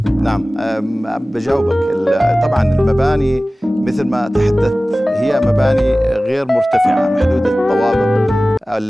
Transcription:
0, 0, Header, 1, 4, 480
1, 0, Start_track
1, 0, Tempo, 714286
1, 40, Time_signature, 4, 2, 24, 8
1, 5762, End_track
2, 0, Start_track
2, 0, Title_t, "Tine electric piano"
2, 0, Program_c, 0, 4
2, 28, Note_on_c, 0, 56, 52
2, 33, Note_on_c, 0, 60, 44
2, 34, Note_on_c, 0, 61, 47
2, 37, Note_on_c, 0, 63, 55
2, 995, Note_on_c, 0, 68, 86
2, 1137, Note_off_c, 0, 68, 0
2, 1148, Note_on_c, 0, 70, 94
2, 1390, Note_on_c, 0, 73, 93
2, 1396, Note_off_c, 0, 70, 0
2, 1430, Note_off_c, 0, 73, 0
2, 1479, Note_on_c, 0, 77, 106
2, 1619, Note_off_c, 0, 77, 0
2, 1630, Note_on_c, 0, 75, 85
2, 1687, Note_off_c, 0, 56, 0
2, 1689, Note_off_c, 0, 60, 0
2, 1690, Note_off_c, 0, 61, 0
2, 1692, Note_off_c, 0, 63, 0
2, 1872, Note_on_c, 0, 67, 85
2, 1878, Note_off_c, 0, 75, 0
2, 2325, Note_off_c, 0, 67, 0
2, 2434, Note_on_c, 0, 55, 57
2, 2440, Note_on_c, 0, 56, 49
2, 2443, Note_on_c, 0, 58, 50
2, 2443, Note_on_c, 0, 63, 63
2, 2925, Note_on_c, 0, 68, 87
2, 3076, Note_on_c, 0, 70, 90
2, 3077, Note_off_c, 0, 68, 0
2, 3316, Note_on_c, 0, 72, 84
2, 3320, Note_off_c, 0, 70, 0
2, 3404, Note_on_c, 0, 75, 92
2, 3405, Note_off_c, 0, 72, 0
2, 3557, Note_off_c, 0, 75, 0
2, 3561, Note_on_c, 0, 74, 79
2, 3779, Note_off_c, 0, 74, 0
2, 3794, Note_on_c, 0, 72, 99
2, 3850, Note_off_c, 0, 55, 0
2, 3853, Note_off_c, 0, 56, 0
2, 3855, Note_off_c, 0, 58, 0
2, 3855, Note_off_c, 0, 63, 0
2, 4245, Note_off_c, 0, 72, 0
2, 4363, Note_on_c, 0, 76, 96
2, 4523, Note_on_c, 0, 78, 112
2, 4526, Note_off_c, 0, 76, 0
2, 4599, Note_on_c, 0, 55, 55
2, 4601, Note_on_c, 0, 59, 52
2, 4604, Note_on_c, 0, 60, 53
2, 4605, Note_on_c, 0, 62, 67
2, 4683, Note_on_c, 0, 74, 91
2, 4686, Note_off_c, 0, 78, 0
2, 4830, Note_off_c, 0, 74, 0
2, 4841, Note_on_c, 0, 72, 95
2, 5005, Note_off_c, 0, 72, 0
2, 5005, Note_on_c, 0, 71, 100
2, 5167, Note_off_c, 0, 71, 0
2, 5171, Note_on_c, 0, 70, 87
2, 5325, Note_on_c, 0, 71, 100
2, 5330, Note_off_c, 0, 70, 0
2, 5471, Note_off_c, 0, 71, 0
2, 5487, Note_on_c, 0, 69, 74
2, 5762, Note_off_c, 0, 55, 0
2, 5762, Note_off_c, 0, 59, 0
2, 5762, Note_off_c, 0, 60, 0
2, 5762, Note_off_c, 0, 62, 0
2, 5762, Note_off_c, 0, 69, 0
2, 5762, End_track
3, 0, Start_track
3, 0, Title_t, "Flugelhorn"
3, 0, Program_c, 1, 56
3, 5094, Note_on_c, 1, 67, 103
3, 5540, Note_off_c, 1, 67, 0
3, 5571, Note_on_c, 1, 69, 95
3, 5762, Note_off_c, 1, 69, 0
3, 5762, End_track
4, 0, Start_track
4, 0, Title_t, "Upright bass"
4, 0, Program_c, 2, 32
4, 40, Note_on_c, 2, 34, 89
4, 231, Note_off_c, 2, 34, 0
4, 1002, Note_on_c, 2, 41, 90
4, 1192, Note_off_c, 2, 41, 0
4, 1482, Note_on_c, 2, 34, 88
4, 1672, Note_off_c, 2, 34, 0
4, 1721, Note_on_c, 2, 29, 99
4, 2222, Note_off_c, 2, 29, 0
4, 2923, Note_on_c, 2, 32, 90
4, 3113, Note_off_c, 2, 32, 0
4, 3645, Note_on_c, 2, 32, 93
4, 3834, Note_off_c, 2, 32, 0
4, 3884, Note_on_c, 2, 33, 108
4, 4073, Note_off_c, 2, 33, 0
4, 4846, Note_on_c, 2, 40, 94
4, 5034, Note_off_c, 2, 40, 0
4, 5330, Note_on_c, 2, 45, 88
4, 5517, Note_off_c, 2, 45, 0
4, 5566, Note_on_c, 2, 32, 89
4, 5755, Note_off_c, 2, 32, 0
4, 5762, End_track
0, 0, End_of_file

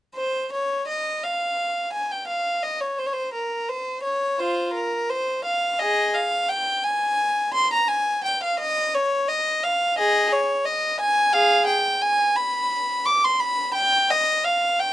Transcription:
0, 0, Header, 1, 2, 480
1, 0, Start_track
1, 0, Tempo, 705053
1, 103, Time_signature, 4, 2, 24, 8
1, 5380, Tempo, 689655
1, 10268, End_track
2, 0, Start_track
2, 0, Title_t, "Violin"
2, 0, Program_c, 0, 40
2, 101, Note_on_c, 0, 72, 72
2, 332, Note_off_c, 0, 72, 0
2, 355, Note_on_c, 0, 73, 70
2, 593, Note_off_c, 0, 73, 0
2, 596, Note_on_c, 0, 75, 74
2, 831, Note_off_c, 0, 75, 0
2, 839, Note_on_c, 0, 77, 72
2, 1312, Note_on_c, 0, 80, 68
2, 1314, Note_off_c, 0, 77, 0
2, 1430, Note_off_c, 0, 80, 0
2, 1438, Note_on_c, 0, 79, 64
2, 1547, Note_on_c, 0, 77, 69
2, 1555, Note_off_c, 0, 79, 0
2, 1785, Note_off_c, 0, 77, 0
2, 1789, Note_on_c, 0, 75, 71
2, 1905, Note_on_c, 0, 73, 64
2, 1910, Note_off_c, 0, 75, 0
2, 2028, Note_off_c, 0, 73, 0
2, 2031, Note_on_c, 0, 72, 74
2, 2078, Note_off_c, 0, 72, 0
2, 2083, Note_on_c, 0, 73, 65
2, 2127, Note_on_c, 0, 72, 71
2, 2128, Note_off_c, 0, 73, 0
2, 2270, Note_on_c, 0, 70, 64
2, 2273, Note_off_c, 0, 72, 0
2, 2505, Note_off_c, 0, 70, 0
2, 2511, Note_on_c, 0, 72, 68
2, 2741, Note_on_c, 0, 73, 71
2, 2747, Note_off_c, 0, 72, 0
2, 2975, Note_off_c, 0, 73, 0
2, 2982, Note_on_c, 0, 65, 62
2, 2987, Note_on_c, 0, 72, 74
2, 3203, Note_off_c, 0, 65, 0
2, 3222, Note_off_c, 0, 72, 0
2, 3222, Note_on_c, 0, 70, 73
2, 3458, Note_off_c, 0, 70, 0
2, 3468, Note_on_c, 0, 72, 77
2, 3706, Note_on_c, 0, 77, 77
2, 3707, Note_off_c, 0, 72, 0
2, 3939, Note_off_c, 0, 77, 0
2, 3941, Note_on_c, 0, 75, 81
2, 3946, Note_on_c, 0, 68, 68
2, 4165, Note_off_c, 0, 68, 0
2, 4179, Note_off_c, 0, 75, 0
2, 4179, Note_on_c, 0, 77, 77
2, 4414, Note_on_c, 0, 79, 82
2, 4420, Note_off_c, 0, 77, 0
2, 4651, Note_on_c, 0, 80, 80
2, 4660, Note_off_c, 0, 79, 0
2, 5132, Note_on_c, 0, 84, 92
2, 5138, Note_off_c, 0, 80, 0
2, 5254, Note_off_c, 0, 84, 0
2, 5264, Note_on_c, 0, 82, 76
2, 5364, Note_on_c, 0, 80, 84
2, 5379, Note_off_c, 0, 82, 0
2, 5612, Note_off_c, 0, 80, 0
2, 5615, Note_on_c, 0, 79, 81
2, 5736, Note_off_c, 0, 79, 0
2, 5749, Note_on_c, 0, 77, 77
2, 5861, Note_on_c, 0, 75, 95
2, 5863, Note_off_c, 0, 77, 0
2, 6096, Note_off_c, 0, 75, 0
2, 6107, Note_on_c, 0, 73, 89
2, 6339, Note_on_c, 0, 75, 85
2, 6344, Note_off_c, 0, 73, 0
2, 6582, Note_off_c, 0, 75, 0
2, 6583, Note_on_c, 0, 77, 82
2, 6822, Note_on_c, 0, 68, 74
2, 6826, Note_off_c, 0, 77, 0
2, 6827, Note_on_c, 0, 75, 92
2, 7048, Note_off_c, 0, 68, 0
2, 7063, Note_off_c, 0, 75, 0
2, 7066, Note_on_c, 0, 73, 86
2, 7292, Note_on_c, 0, 75, 89
2, 7305, Note_off_c, 0, 73, 0
2, 7535, Note_off_c, 0, 75, 0
2, 7537, Note_on_c, 0, 80, 95
2, 7762, Note_on_c, 0, 68, 83
2, 7762, Note_on_c, 0, 77, 98
2, 7772, Note_off_c, 0, 80, 0
2, 7990, Note_off_c, 0, 68, 0
2, 7998, Note_on_c, 0, 79, 87
2, 8007, Note_off_c, 0, 77, 0
2, 8238, Note_off_c, 0, 79, 0
2, 8242, Note_on_c, 0, 80, 90
2, 8482, Note_on_c, 0, 83, 94
2, 8484, Note_off_c, 0, 80, 0
2, 8963, Note_off_c, 0, 83, 0
2, 8967, Note_on_c, 0, 86, 99
2, 9087, Note_off_c, 0, 86, 0
2, 9092, Note_on_c, 0, 84, 91
2, 9202, Note_on_c, 0, 83, 95
2, 9211, Note_off_c, 0, 84, 0
2, 9442, Note_on_c, 0, 79, 99
2, 9449, Note_off_c, 0, 83, 0
2, 9685, Note_off_c, 0, 79, 0
2, 9695, Note_on_c, 0, 75, 95
2, 9932, Note_on_c, 0, 77, 84
2, 9937, Note_off_c, 0, 75, 0
2, 10176, Note_on_c, 0, 79, 87
2, 10178, Note_off_c, 0, 77, 0
2, 10268, Note_off_c, 0, 79, 0
2, 10268, End_track
0, 0, End_of_file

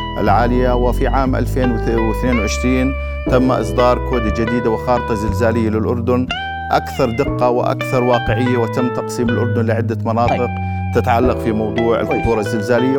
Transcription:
0, 0, Header, 1, 4, 480
1, 0, Start_track
1, 0, Tempo, 665188
1, 2365, Time_signature, 12, 3, 24, 8
1, 9349, End_track
2, 0, Start_track
2, 0, Title_t, "Electric slide guitar"
2, 0, Program_c, 0, 29
2, 0, Note_on_c, 0, 83, 96
2, 904, Note_off_c, 0, 83, 0
2, 1184, Note_on_c, 0, 67, 90
2, 1407, Note_off_c, 0, 67, 0
2, 1427, Note_on_c, 0, 71, 90
2, 1649, Note_off_c, 0, 71, 0
2, 1678, Note_on_c, 0, 74, 91
2, 2713, Note_off_c, 0, 74, 0
2, 2738, Note_on_c, 0, 71, 86
2, 2965, Note_off_c, 0, 71, 0
2, 2982, Note_on_c, 0, 74, 79
2, 3207, Note_off_c, 0, 74, 0
2, 3228, Note_on_c, 0, 71, 90
2, 3567, Note_off_c, 0, 71, 0
2, 3588, Note_on_c, 0, 71, 78
2, 4042, Note_off_c, 0, 71, 0
2, 4551, Note_on_c, 0, 79, 92
2, 5035, Note_off_c, 0, 79, 0
2, 5035, Note_on_c, 0, 77, 92
2, 5236, Note_off_c, 0, 77, 0
2, 5634, Note_on_c, 0, 74, 87
2, 5851, Note_off_c, 0, 74, 0
2, 5871, Note_on_c, 0, 79, 80
2, 6090, Note_off_c, 0, 79, 0
2, 6107, Note_on_c, 0, 71, 87
2, 6328, Note_off_c, 0, 71, 0
2, 6343, Note_on_c, 0, 69, 82
2, 6682, Note_off_c, 0, 69, 0
2, 6701, Note_on_c, 0, 71, 91
2, 6924, Note_off_c, 0, 71, 0
2, 7420, Note_on_c, 0, 79, 100
2, 8460, Note_off_c, 0, 79, 0
2, 8501, Note_on_c, 0, 76, 84
2, 8722, Note_off_c, 0, 76, 0
2, 8739, Note_on_c, 0, 79, 85
2, 8961, Note_off_c, 0, 79, 0
2, 8991, Note_on_c, 0, 71, 86
2, 9207, Note_off_c, 0, 71, 0
2, 9226, Note_on_c, 0, 69, 84
2, 9349, Note_off_c, 0, 69, 0
2, 9349, End_track
3, 0, Start_track
3, 0, Title_t, "Grand piano"
3, 0, Program_c, 1, 0
3, 0, Note_on_c, 1, 56, 46
3, 0, Note_on_c, 1, 64, 50
3, 0, Note_on_c, 1, 71, 48
3, 0, Note_on_c, 1, 74, 54
3, 2329, Note_off_c, 1, 64, 0
3, 2332, Note_off_c, 1, 56, 0
3, 2334, Note_off_c, 1, 71, 0
3, 2338, Note_off_c, 1, 74, 0
3, 2355, Note_on_c, 1, 64, 56
3, 2362, Note_on_c, 1, 68, 51
3, 2364, Note_on_c, 1, 71, 53
3, 2369, Note_on_c, 1, 74, 65
3, 5210, Note_off_c, 1, 64, 0
3, 5214, Note_off_c, 1, 68, 0
3, 5215, Note_off_c, 1, 71, 0
3, 5217, Note_off_c, 1, 74, 0
3, 5233, Note_on_c, 1, 63, 54
3, 5242, Note_on_c, 1, 69, 49
3, 5251, Note_on_c, 1, 85, 64
3, 8085, Note_off_c, 1, 63, 0
3, 8089, Note_off_c, 1, 69, 0
3, 8094, Note_off_c, 1, 85, 0
3, 8103, Note_on_c, 1, 64, 61
3, 8112, Note_on_c, 1, 67, 53
3, 8112, Note_on_c, 1, 71, 54
3, 8116, Note_on_c, 1, 73, 68
3, 9349, Note_off_c, 1, 64, 0
3, 9349, Note_off_c, 1, 67, 0
3, 9349, Note_off_c, 1, 71, 0
3, 9349, Note_off_c, 1, 73, 0
3, 9349, End_track
4, 0, Start_track
4, 0, Title_t, "Upright bass"
4, 0, Program_c, 2, 32
4, 0, Note_on_c, 2, 28, 79
4, 176, Note_off_c, 2, 28, 0
4, 191, Note_on_c, 2, 30, 86
4, 896, Note_off_c, 2, 30, 0
4, 912, Note_on_c, 2, 32, 83
4, 1617, Note_off_c, 2, 32, 0
4, 1635, Note_on_c, 2, 37, 81
4, 2339, Note_off_c, 2, 37, 0
4, 2361, Note_on_c, 2, 35, 75
4, 3062, Note_off_c, 2, 35, 0
4, 3087, Note_on_c, 2, 38, 83
4, 3785, Note_off_c, 2, 38, 0
4, 3810, Note_on_c, 2, 42, 81
4, 4506, Note_off_c, 2, 42, 0
4, 4530, Note_on_c, 2, 40, 79
4, 5225, Note_off_c, 2, 40, 0
4, 5248, Note_on_c, 2, 47, 78
4, 5943, Note_off_c, 2, 47, 0
4, 5967, Note_on_c, 2, 45, 81
4, 6662, Note_off_c, 2, 45, 0
4, 6682, Note_on_c, 2, 44, 82
4, 7379, Note_off_c, 2, 44, 0
4, 7400, Note_on_c, 2, 42, 87
4, 8097, Note_off_c, 2, 42, 0
4, 8116, Note_on_c, 2, 40, 81
4, 8815, Note_off_c, 2, 40, 0
4, 8834, Note_on_c, 2, 45, 85
4, 9349, Note_off_c, 2, 45, 0
4, 9349, End_track
0, 0, End_of_file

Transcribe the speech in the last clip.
العالية وفي عام 2022 تم إصدار كود جديده وخارطة زلزالية للأردن أكثر دقة وأكثر واقعية وتم تقسيم الأردن لعدة مناطق طيب. تتعلق في موضوع الخطورة الزلزالية